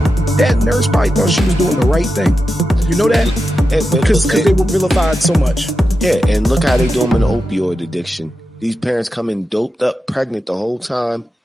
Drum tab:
HH |xxoxxxoxxxoxxxox|xxoxxxoxxxoxxxox|xxoxxxoxxxoxxxox|xxoxxxoxxxoxxxox|
SD |------------o---|------------o---|------------o---|------------o---|
FT |----------------|----------------|----------------|----------------|
BD |o---o---o---o---|o---o---o---o---|o---o---o---o---|o---o---o-o-o---|

HH |----------------|
SD |----------------|
FT |o---------------|
BD |o---------------|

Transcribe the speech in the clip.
that nurse probably thought she was doing the right thing. You know that? But Because they were vilified so much. Yeah, and look how they do them in the opioid addiction. These parents come in doped up, pregnant the whole time.